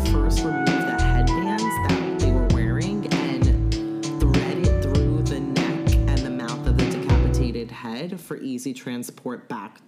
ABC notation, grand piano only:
X:1
M:4/4
L:1/8
Q:"Swing 16ths" 1/4=98
K:Bm
V:1 name="Grand piano" clef=bass
A,, E, A,,2 A,, E, F, e | A,, D, A,,2 A,, D, F, d | A,, D, A,,2 A,, D, F, [A,,D,F,B,] | z8 |]